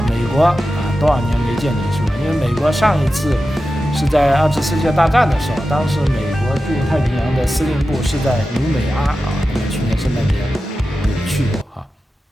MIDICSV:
0, 0, Header, 1, 7, 480
1, 0, Start_track
1, 0, Key_signature, -2, "minor"
1, 0, Tempo, 498339
1, 74, Time_signature, 4, 2, 24, 8
1, 11187, End_track
2, 0, Start_track
2, 0, Title_t, "Lead electric guitar"
2, 0, Program_c, 0, 29
2, 83, Note_on_c, 0, 70, 89
2, 437, Note_on_c, 0, 72, 89
2, 450, Note_off_c, 0, 70, 0
2, 560, Note_off_c, 0, 72, 0
2, 570, Note_on_c, 0, 70, 84
2, 1037, Note_off_c, 0, 70, 0
2, 1048, Note_on_c, 0, 70, 80
2, 1513, Note_off_c, 0, 70, 0
2, 1524, Note_on_c, 0, 70, 84
2, 1967, Note_off_c, 0, 70, 0
2, 2003, Note_on_c, 0, 74, 82
2, 2370, Note_off_c, 0, 74, 0
2, 2374, Note_on_c, 0, 75, 90
2, 2489, Note_off_c, 0, 75, 0
2, 2493, Note_on_c, 0, 74, 90
2, 2960, Note_off_c, 0, 74, 0
2, 2972, Note_on_c, 0, 74, 83
2, 3460, Note_off_c, 0, 74, 0
2, 3468, Note_on_c, 0, 81, 83
2, 3808, Note_on_c, 0, 79, 81
2, 3824, Note_off_c, 0, 81, 0
2, 3928, Note_off_c, 0, 79, 0
2, 3946, Note_on_c, 0, 84, 93
2, 4173, Note_off_c, 0, 84, 0
2, 4177, Note_on_c, 0, 82, 96
2, 4411, Note_off_c, 0, 82, 0
2, 4415, Note_on_c, 0, 81, 89
2, 4655, Note_off_c, 0, 81, 0
2, 4668, Note_on_c, 0, 79, 88
2, 4892, Note_off_c, 0, 79, 0
2, 4903, Note_on_c, 0, 79, 96
2, 5139, Note_off_c, 0, 79, 0
2, 5147, Note_on_c, 0, 81, 87
2, 5358, Note_off_c, 0, 81, 0
2, 5381, Note_on_c, 0, 70, 84
2, 5861, Note_on_c, 0, 74, 81
2, 5866, Note_off_c, 0, 70, 0
2, 6076, Note_off_c, 0, 74, 0
2, 6103, Note_on_c, 0, 67, 75
2, 7495, Note_off_c, 0, 67, 0
2, 11187, End_track
3, 0, Start_track
3, 0, Title_t, "Distorted electric guitar"
3, 0, Program_c, 1, 30
3, 67, Note_on_c, 1, 43, 82
3, 70, Note_on_c, 1, 50, 91
3, 76, Note_on_c, 1, 55, 103
3, 296, Note_off_c, 1, 43, 0
3, 298, Note_off_c, 1, 50, 0
3, 301, Note_off_c, 1, 55, 0
3, 308, Note_on_c, 1, 43, 65
3, 309, Note_on_c, 1, 50, 71
3, 527, Note_off_c, 1, 43, 0
3, 528, Note_off_c, 1, 50, 0
3, 554, Note_on_c, 1, 43, 73
3, 557, Note_on_c, 1, 50, 95
3, 562, Note_on_c, 1, 55, 91
3, 780, Note_off_c, 1, 43, 0
3, 782, Note_off_c, 1, 50, 0
3, 784, Note_off_c, 1, 55, 0
3, 792, Note_on_c, 1, 43, 69
3, 795, Note_on_c, 1, 50, 74
3, 1010, Note_off_c, 1, 43, 0
3, 1011, Note_off_c, 1, 50, 0
3, 1034, Note_on_c, 1, 43, 69
3, 1035, Note_on_c, 1, 50, 76
3, 1251, Note_off_c, 1, 43, 0
3, 1251, Note_off_c, 1, 50, 0
3, 1263, Note_on_c, 1, 43, 81
3, 1266, Note_on_c, 1, 50, 80
3, 1270, Note_on_c, 1, 55, 105
3, 1491, Note_off_c, 1, 43, 0
3, 1497, Note_off_c, 1, 50, 0
3, 1499, Note_off_c, 1, 55, 0
3, 1503, Note_on_c, 1, 43, 71
3, 1507, Note_on_c, 1, 50, 88
3, 1726, Note_off_c, 1, 43, 0
3, 1727, Note_off_c, 1, 50, 0
3, 1745, Note_on_c, 1, 43, 65
3, 1749, Note_on_c, 1, 50, 72
3, 1967, Note_off_c, 1, 43, 0
3, 1969, Note_off_c, 1, 50, 0
3, 1990, Note_on_c, 1, 43, 97
3, 1996, Note_on_c, 1, 50, 98
3, 1996, Note_on_c, 1, 55, 104
3, 2219, Note_off_c, 1, 43, 0
3, 2222, Note_off_c, 1, 50, 0
3, 2222, Note_off_c, 1, 55, 0
3, 2232, Note_on_c, 1, 43, 75
3, 2235, Note_on_c, 1, 50, 81
3, 2451, Note_off_c, 1, 43, 0
3, 2452, Note_off_c, 1, 50, 0
3, 2471, Note_on_c, 1, 43, 82
3, 2476, Note_on_c, 1, 50, 85
3, 2478, Note_on_c, 1, 55, 91
3, 2700, Note_off_c, 1, 43, 0
3, 2703, Note_off_c, 1, 50, 0
3, 2704, Note_off_c, 1, 55, 0
3, 2718, Note_on_c, 1, 43, 72
3, 2721, Note_on_c, 1, 50, 84
3, 2934, Note_off_c, 1, 43, 0
3, 2936, Note_off_c, 1, 50, 0
3, 2955, Note_on_c, 1, 43, 70
3, 2960, Note_on_c, 1, 50, 73
3, 3173, Note_off_c, 1, 43, 0
3, 3175, Note_off_c, 1, 50, 0
3, 3187, Note_on_c, 1, 43, 82
3, 3196, Note_on_c, 1, 50, 102
3, 3202, Note_on_c, 1, 55, 94
3, 3419, Note_off_c, 1, 43, 0
3, 3423, Note_off_c, 1, 50, 0
3, 3426, Note_off_c, 1, 55, 0
3, 3434, Note_on_c, 1, 50, 87
3, 3442, Note_on_c, 1, 57, 91
3, 3446, Note_on_c, 1, 62, 102
3, 3662, Note_off_c, 1, 50, 0
3, 3666, Note_off_c, 1, 57, 0
3, 3668, Note_off_c, 1, 62, 0
3, 3681, Note_on_c, 1, 50, 66
3, 3684, Note_on_c, 1, 57, 71
3, 3896, Note_off_c, 1, 50, 0
3, 3898, Note_off_c, 1, 57, 0
3, 3921, Note_on_c, 1, 43, 98
3, 3923, Note_on_c, 1, 50, 107
3, 3928, Note_on_c, 1, 55, 105
3, 4146, Note_off_c, 1, 43, 0
3, 4147, Note_off_c, 1, 50, 0
3, 4149, Note_off_c, 1, 55, 0
3, 4160, Note_on_c, 1, 43, 74
3, 4164, Note_on_c, 1, 50, 81
3, 4376, Note_off_c, 1, 43, 0
3, 4378, Note_off_c, 1, 50, 0
3, 4398, Note_on_c, 1, 43, 87
3, 4404, Note_on_c, 1, 50, 79
3, 4405, Note_on_c, 1, 55, 90
3, 4625, Note_off_c, 1, 43, 0
3, 4628, Note_off_c, 1, 50, 0
3, 4629, Note_off_c, 1, 55, 0
3, 4641, Note_on_c, 1, 43, 76
3, 4646, Note_on_c, 1, 50, 86
3, 4857, Note_off_c, 1, 43, 0
3, 4859, Note_off_c, 1, 50, 0
3, 4869, Note_on_c, 1, 43, 77
3, 4877, Note_on_c, 1, 50, 83
3, 5091, Note_off_c, 1, 43, 0
3, 5095, Note_off_c, 1, 50, 0
3, 5108, Note_on_c, 1, 43, 93
3, 5114, Note_on_c, 1, 50, 96
3, 5117, Note_on_c, 1, 55, 98
3, 5337, Note_off_c, 1, 43, 0
3, 5342, Note_off_c, 1, 50, 0
3, 5345, Note_off_c, 1, 55, 0
3, 5348, Note_on_c, 1, 43, 70
3, 5353, Note_on_c, 1, 50, 85
3, 5571, Note_off_c, 1, 43, 0
3, 5574, Note_off_c, 1, 50, 0
3, 5584, Note_on_c, 1, 43, 69
3, 5587, Note_on_c, 1, 50, 75
3, 5809, Note_off_c, 1, 43, 0
3, 5811, Note_off_c, 1, 50, 0
3, 5825, Note_on_c, 1, 43, 97
3, 5828, Note_on_c, 1, 50, 100
3, 5829, Note_on_c, 1, 55, 97
3, 6060, Note_off_c, 1, 43, 0
3, 6061, Note_off_c, 1, 50, 0
3, 6062, Note_off_c, 1, 55, 0
3, 6071, Note_on_c, 1, 43, 60
3, 6073, Note_on_c, 1, 50, 82
3, 6293, Note_off_c, 1, 43, 0
3, 6294, Note_off_c, 1, 50, 0
3, 6313, Note_on_c, 1, 43, 89
3, 6321, Note_on_c, 1, 50, 92
3, 6324, Note_on_c, 1, 55, 102
3, 6540, Note_off_c, 1, 43, 0
3, 6544, Note_off_c, 1, 50, 0
3, 6549, Note_off_c, 1, 55, 0
3, 6551, Note_on_c, 1, 43, 66
3, 6555, Note_on_c, 1, 50, 75
3, 6773, Note_off_c, 1, 43, 0
3, 6775, Note_off_c, 1, 50, 0
3, 6791, Note_on_c, 1, 41, 87
3, 6799, Note_on_c, 1, 48, 94
3, 6803, Note_on_c, 1, 53, 98
3, 7015, Note_off_c, 1, 41, 0
3, 7021, Note_off_c, 1, 48, 0
3, 7024, Note_off_c, 1, 53, 0
3, 7027, Note_on_c, 1, 41, 86
3, 7033, Note_on_c, 1, 48, 87
3, 7036, Note_on_c, 1, 53, 97
3, 7261, Note_off_c, 1, 41, 0
3, 7264, Note_off_c, 1, 48, 0
3, 7265, Note_off_c, 1, 53, 0
3, 7272, Note_on_c, 1, 49, 84
3, 7276, Note_on_c, 1, 56, 95
3, 7282, Note_on_c, 1, 61, 92
3, 7503, Note_off_c, 1, 49, 0
3, 7503, Note_off_c, 1, 56, 0
3, 7508, Note_off_c, 1, 61, 0
3, 7513, Note_on_c, 1, 49, 63
3, 7515, Note_on_c, 1, 56, 74
3, 7734, Note_off_c, 1, 49, 0
3, 7735, Note_off_c, 1, 56, 0
3, 7748, Note_on_c, 1, 43, 104
3, 7757, Note_on_c, 1, 50, 118
3, 7866, Note_off_c, 1, 43, 0
3, 7868, Note_off_c, 1, 50, 0
3, 7877, Note_on_c, 1, 43, 59
3, 7879, Note_on_c, 1, 50, 73
3, 8072, Note_off_c, 1, 43, 0
3, 8073, Note_off_c, 1, 50, 0
3, 8231, Note_on_c, 1, 48, 88
3, 8238, Note_on_c, 1, 55, 99
3, 8243, Note_on_c, 1, 60, 100
3, 8701, Note_off_c, 1, 55, 0
3, 8703, Note_on_c, 1, 43, 86
3, 8708, Note_off_c, 1, 48, 0
3, 8712, Note_on_c, 1, 50, 96
3, 8713, Note_on_c, 1, 55, 118
3, 8715, Note_off_c, 1, 60, 0
3, 9049, Note_off_c, 1, 55, 0
3, 9054, Note_off_c, 1, 50, 0
3, 9058, Note_on_c, 1, 48, 92
3, 9061, Note_on_c, 1, 55, 96
3, 9065, Note_off_c, 1, 43, 0
3, 9068, Note_on_c, 1, 60, 105
3, 9297, Note_off_c, 1, 48, 0
3, 9301, Note_on_c, 1, 50, 77
3, 9302, Note_on_c, 1, 43, 64
3, 9304, Note_off_c, 1, 55, 0
3, 9307, Note_off_c, 1, 60, 0
3, 9503, Note_off_c, 1, 50, 0
3, 9504, Note_off_c, 1, 43, 0
3, 9538, Note_on_c, 1, 46, 98
3, 9543, Note_on_c, 1, 53, 109
3, 9660, Note_off_c, 1, 46, 0
3, 9664, Note_off_c, 1, 53, 0
3, 9664, Note_on_c, 1, 50, 80
3, 9665, Note_on_c, 1, 43, 70
3, 9769, Note_off_c, 1, 43, 0
3, 9773, Note_off_c, 1, 50, 0
3, 9781, Note_on_c, 1, 43, 58
3, 9785, Note_on_c, 1, 50, 66
3, 9902, Note_off_c, 1, 50, 0
3, 9905, Note_on_c, 1, 48, 93
3, 9910, Note_off_c, 1, 43, 0
3, 9910, Note_on_c, 1, 55, 101
3, 9918, Note_on_c, 1, 60, 107
3, 10145, Note_off_c, 1, 48, 0
3, 10147, Note_off_c, 1, 55, 0
3, 10151, Note_off_c, 1, 60, 0
3, 10386, Note_on_c, 1, 43, 94
3, 10389, Note_on_c, 1, 50, 108
3, 10394, Note_on_c, 1, 55, 105
3, 10615, Note_off_c, 1, 43, 0
3, 10616, Note_off_c, 1, 50, 0
3, 10627, Note_on_c, 1, 43, 65
3, 10628, Note_on_c, 1, 50, 78
3, 10629, Note_off_c, 1, 55, 0
3, 10736, Note_off_c, 1, 50, 0
3, 10740, Note_on_c, 1, 53, 102
3, 10743, Note_on_c, 1, 60, 109
3, 10752, Note_off_c, 1, 43, 0
3, 10860, Note_off_c, 1, 53, 0
3, 10863, Note_off_c, 1, 60, 0
3, 10863, Note_on_c, 1, 43, 64
3, 10864, Note_on_c, 1, 50, 73
3, 10968, Note_off_c, 1, 43, 0
3, 10975, Note_off_c, 1, 50, 0
3, 10979, Note_on_c, 1, 43, 66
3, 10987, Note_on_c, 1, 50, 81
3, 11180, Note_off_c, 1, 43, 0
3, 11183, Note_off_c, 1, 50, 0
3, 11187, End_track
4, 0, Start_track
4, 0, Title_t, "Picked electric bass"
4, 0, Program_c, 2, 34
4, 78, Note_on_c, 2, 31, 83
4, 518, Note_off_c, 2, 31, 0
4, 558, Note_on_c, 2, 31, 82
4, 776, Note_off_c, 2, 31, 0
4, 788, Note_on_c, 2, 31, 90
4, 1011, Note_off_c, 2, 31, 0
4, 1040, Note_on_c, 2, 31, 88
4, 1257, Note_off_c, 2, 31, 0
4, 1283, Note_on_c, 2, 31, 84
4, 1499, Note_off_c, 2, 31, 0
4, 1513, Note_on_c, 2, 31, 83
4, 1957, Note_off_c, 2, 31, 0
4, 1999, Note_on_c, 2, 31, 87
4, 2217, Note_off_c, 2, 31, 0
4, 2236, Note_on_c, 2, 31, 81
4, 2456, Note_off_c, 2, 31, 0
4, 2483, Note_on_c, 2, 31, 83
4, 2700, Note_off_c, 2, 31, 0
4, 2720, Note_on_c, 2, 31, 82
4, 2938, Note_off_c, 2, 31, 0
4, 2961, Note_on_c, 2, 31, 93
4, 3179, Note_off_c, 2, 31, 0
4, 3197, Note_on_c, 2, 36, 86
4, 3417, Note_off_c, 2, 36, 0
4, 3440, Note_on_c, 2, 38, 83
4, 3659, Note_off_c, 2, 38, 0
4, 3679, Note_on_c, 2, 38, 82
4, 3899, Note_off_c, 2, 38, 0
4, 3927, Note_on_c, 2, 31, 89
4, 4366, Note_off_c, 2, 31, 0
4, 4412, Note_on_c, 2, 31, 87
4, 4626, Note_off_c, 2, 31, 0
4, 4642, Note_on_c, 2, 31, 88
4, 4860, Note_off_c, 2, 31, 0
4, 4883, Note_on_c, 2, 31, 91
4, 5101, Note_off_c, 2, 31, 0
4, 5122, Note_on_c, 2, 31, 85
4, 5341, Note_off_c, 2, 31, 0
4, 5369, Note_on_c, 2, 31, 87
4, 5807, Note_off_c, 2, 31, 0
4, 5850, Note_on_c, 2, 31, 87
4, 6066, Note_off_c, 2, 31, 0
4, 6086, Note_on_c, 2, 31, 83
4, 6304, Note_off_c, 2, 31, 0
4, 6341, Note_on_c, 2, 31, 87
4, 6552, Note_off_c, 2, 31, 0
4, 6574, Note_on_c, 2, 28, 89
4, 6788, Note_off_c, 2, 28, 0
4, 6806, Note_on_c, 2, 29, 91
4, 7024, Note_off_c, 2, 29, 0
4, 7050, Note_on_c, 2, 36, 82
4, 7266, Note_off_c, 2, 36, 0
4, 7288, Note_on_c, 2, 37, 81
4, 7505, Note_off_c, 2, 37, 0
4, 7528, Note_on_c, 2, 29, 78
4, 7745, Note_off_c, 2, 29, 0
4, 7765, Note_on_c, 2, 31, 91
4, 7876, Note_off_c, 2, 31, 0
4, 7886, Note_on_c, 2, 31, 85
4, 8108, Note_off_c, 2, 31, 0
4, 8248, Note_on_c, 2, 36, 95
4, 8692, Note_off_c, 2, 36, 0
4, 8724, Note_on_c, 2, 31, 92
4, 9058, Note_off_c, 2, 31, 0
4, 9089, Note_on_c, 2, 36, 102
4, 9308, Note_off_c, 2, 36, 0
4, 9321, Note_on_c, 2, 31, 80
4, 9544, Note_off_c, 2, 31, 0
4, 9563, Note_on_c, 2, 34, 92
4, 9674, Note_off_c, 2, 34, 0
4, 9683, Note_on_c, 2, 31, 82
4, 9793, Note_off_c, 2, 31, 0
4, 9801, Note_on_c, 2, 31, 87
4, 9912, Note_off_c, 2, 31, 0
4, 9926, Note_on_c, 2, 36, 97
4, 10146, Note_off_c, 2, 36, 0
4, 10400, Note_on_c, 2, 31, 96
4, 10622, Note_off_c, 2, 31, 0
4, 10643, Note_on_c, 2, 31, 89
4, 10752, Note_off_c, 2, 31, 0
4, 10761, Note_on_c, 2, 41, 105
4, 10871, Note_off_c, 2, 41, 0
4, 10884, Note_on_c, 2, 31, 83
4, 10988, Note_off_c, 2, 31, 0
4, 10994, Note_on_c, 2, 31, 83
4, 11187, Note_off_c, 2, 31, 0
4, 11187, End_track
5, 0, Start_track
5, 0, Title_t, "Muted distorted electric guitar strokes"
5, 10137, Note_on_c, 9, 29, 62
5, 10233, Note_off_c, 9, 29, 0
5, 11187, End_track
6, 0, Start_track
6, 0, Title_t, "Muted picked electric bass strokes"
6, 10159, Note_on_c, 9, 29, 44
6, 10255, Note_off_c, 9, 29, 0
6, 11187, End_track
7, 0, Start_track
7, 0, Title_t, "Drums"
7, 77, Note_on_c, 9, 36, 110
7, 78, Note_on_c, 9, 46, 76
7, 173, Note_off_c, 9, 36, 0
7, 175, Note_off_c, 9, 46, 0
7, 320, Note_on_c, 9, 46, 50
7, 416, Note_off_c, 9, 46, 0
7, 560, Note_on_c, 9, 46, 73
7, 564, Note_on_c, 9, 38, 110
7, 656, Note_off_c, 9, 46, 0
7, 660, Note_off_c, 9, 38, 0
7, 799, Note_on_c, 9, 46, 54
7, 895, Note_off_c, 9, 46, 0
7, 1038, Note_on_c, 9, 36, 82
7, 1041, Note_on_c, 9, 46, 69
7, 1134, Note_off_c, 9, 36, 0
7, 1137, Note_off_c, 9, 46, 0
7, 1277, Note_on_c, 9, 36, 88
7, 1277, Note_on_c, 9, 46, 53
7, 1373, Note_off_c, 9, 36, 0
7, 1373, Note_off_c, 9, 46, 0
7, 1516, Note_on_c, 9, 46, 72
7, 1519, Note_on_c, 9, 38, 105
7, 1612, Note_off_c, 9, 46, 0
7, 1616, Note_off_c, 9, 38, 0
7, 1764, Note_on_c, 9, 46, 53
7, 1860, Note_off_c, 9, 46, 0
7, 1997, Note_on_c, 9, 46, 75
7, 1998, Note_on_c, 9, 36, 102
7, 2093, Note_off_c, 9, 46, 0
7, 2094, Note_off_c, 9, 36, 0
7, 2239, Note_on_c, 9, 46, 56
7, 2336, Note_off_c, 9, 46, 0
7, 2475, Note_on_c, 9, 46, 80
7, 2479, Note_on_c, 9, 38, 116
7, 2571, Note_off_c, 9, 46, 0
7, 2575, Note_off_c, 9, 38, 0
7, 2720, Note_on_c, 9, 46, 58
7, 2816, Note_off_c, 9, 46, 0
7, 2959, Note_on_c, 9, 36, 83
7, 2959, Note_on_c, 9, 46, 73
7, 3055, Note_off_c, 9, 36, 0
7, 3055, Note_off_c, 9, 46, 0
7, 3196, Note_on_c, 9, 46, 57
7, 3199, Note_on_c, 9, 36, 86
7, 3292, Note_off_c, 9, 46, 0
7, 3295, Note_off_c, 9, 36, 0
7, 3434, Note_on_c, 9, 46, 74
7, 3438, Note_on_c, 9, 38, 104
7, 3530, Note_off_c, 9, 46, 0
7, 3534, Note_off_c, 9, 38, 0
7, 3680, Note_on_c, 9, 46, 58
7, 3776, Note_off_c, 9, 46, 0
7, 3922, Note_on_c, 9, 36, 108
7, 3923, Note_on_c, 9, 46, 73
7, 4019, Note_off_c, 9, 36, 0
7, 4020, Note_off_c, 9, 46, 0
7, 4162, Note_on_c, 9, 46, 52
7, 4258, Note_off_c, 9, 46, 0
7, 4402, Note_on_c, 9, 46, 72
7, 4405, Note_on_c, 9, 38, 117
7, 4498, Note_off_c, 9, 46, 0
7, 4502, Note_off_c, 9, 38, 0
7, 4642, Note_on_c, 9, 46, 57
7, 4739, Note_off_c, 9, 46, 0
7, 4884, Note_on_c, 9, 36, 88
7, 4885, Note_on_c, 9, 46, 65
7, 4981, Note_off_c, 9, 36, 0
7, 4981, Note_off_c, 9, 46, 0
7, 5124, Note_on_c, 9, 36, 87
7, 5124, Note_on_c, 9, 46, 53
7, 5220, Note_off_c, 9, 36, 0
7, 5220, Note_off_c, 9, 46, 0
7, 5363, Note_on_c, 9, 46, 73
7, 5367, Note_on_c, 9, 38, 108
7, 5460, Note_off_c, 9, 46, 0
7, 5463, Note_off_c, 9, 38, 0
7, 5606, Note_on_c, 9, 46, 54
7, 5702, Note_off_c, 9, 46, 0
7, 5842, Note_on_c, 9, 46, 71
7, 5844, Note_on_c, 9, 36, 113
7, 5938, Note_off_c, 9, 46, 0
7, 5940, Note_off_c, 9, 36, 0
7, 6082, Note_on_c, 9, 46, 53
7, 6179, Note_off_c, 9, 46, 0
7, 6321, Note_on_c, 9, 46, 78
7, 6325, Note_on_c, 9, 38, 116
7, 6417, Note_off_c, 9, 46, 0
7, 6421, Note_off_c, 9, 38, 0
7, 6564, Note_on_c, 9, 46, 59
7, 6661, Note_off_c, 9, 46, 0
7, 6803, Note_on_c, 9, 36, 87
7, 6900, Note_off_c, 9, 36, 0
7, 6923, Note_on_c, 9, 36, 57
7, 7020, Note_off_c, 9, 36, 0
7, 7164, Note_on_c, 9, 36, 65
7, 7260, Note_off_c, 9, 36, 0
7, 7283, Note_on_c, 9, 36, 86
7, 7380, Note_off_c, 9, 36, 0
7, 7523, Note_on_c, 9, 36, 92
7, 7619, Note_off_c, 9, 36, 0
7, 7643, Note_on_c, 9, 38, 82
7, 7739, Note_off_c, 9, 38, 0
7, 7758, Note_on_c, 9, 49, 127
7, 7758, Note_on_c, 9, 57, 86
7, 7762, Note_on_c, 9, 36, 106
7, 7854, Note_off_c, 9, 49, 0
7, 7854, Note_off_c, 9, 57, 0
7, 7859, Note_off_c, 9, 36, 0
7, 8002, Note_on_c, 9, 57, 65
7, 8098, Note_off_c, 9, 57, 0
7, 8244, Note_on_c, 9, 57, 90
7, 8248, Note_on_c, 9, 38, 126
7, 8341, Note_off_c, 9, 57, 0
7, 8344, Note_off_c, 9, 38, 0
7, 8480, Note_on_c, 9, 57, 61
7, 8576, Note_off_c, 9, 57, 0
7, 8722, Note_on_c, 9, 57, 80
7, 8723, Note_on_c, 9, 36, 104
7, 8818, Note_off_c, 9, 57, 0
7, 8819, Note_off_c, 9, 36, 0
7, 8965, Note_on_c, 9, 57, 65
7, 9062, Note_off_c, 9, 57, 0
7, 9083, Note_on_c, 9, 36, 106
7, 9180, Note_off_c, 9, 36, 0
7, 9200, Note_on_c, 9, 57, 83
7, 9204, Note_on_c, 9, 38, 111
7, 9296, Note_off_c, 9, 57, 0
7, 9300, Note_off_c, 9, 38, 0
7, 9440, Note_on_c, 9, 57, 59
7, 9536, Note_off_c, 9, 57, 0
7, 9561, Note_on_c, 9, 36, 110
7, 9657, Note_off_c, 9, 36, 0
7, 9681, Note_on_c, 9, 36, 104
7, 9681, Note_on_c, 9, 57, 84
7, 9777, Note_off_c, 9, 36, 0
7, 9778, Note_off_c, 9, 57, 0
7, 9920, Note_on_c, 9, 36, 103
7, 9921, Note_on_c, 9, 57, 63
7, 9925, Note_on_c, 9, 38, 31
7, 10017, Note_off_c, 9, 36, 0
7, 10018, Note_off_c, 9, 57, 0
7, 10022, Note_off_c, 9, 38, 0
7, 10158, Note_on_c, 9, 57, 91
7, 10162, Note_on_c, 9, 38, 125
7, 10255, Note_off_c, 9, 57, 0
7, 10259, Note_off_c, 9, 38, 0
7, 10396, Note_on_c, 9, 57, 65
7, 10398, Note_on_c, 9, 36, 115
7, 10492, Note_off_c, 9, 57, 0
7, 10495, Note_off_c, 9, 36, 0
7, 10632, Note_on_c, 9, 57, 90
7, 10637, Note_on_c, 9, 36, 92
7, 10728, Note_off_c, 9, 57, 0
7, 10734, Note_off_c, 9, 36, 0
7, 10874, Note_on_c, 9, 57, 68
7, 10970, Note_off_c, 9, 57, 0
7, 11112, Note_on_c, 9, 57, 87
7, 11116, Note_on_c, 9, 38, 112
7, 11187, Note_off_c, 9, 38, 0
7, 11187, Note_off_c, 9, 57, 0
7, 11187, End_track
0, 0, End_of_file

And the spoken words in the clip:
美国啊，多少年没见领事了？因为美国上一次是在二次世界大战的时候，当时美国驻太平洋的司令部是在努美阿啊。那么去年圣诞节我也去过哈，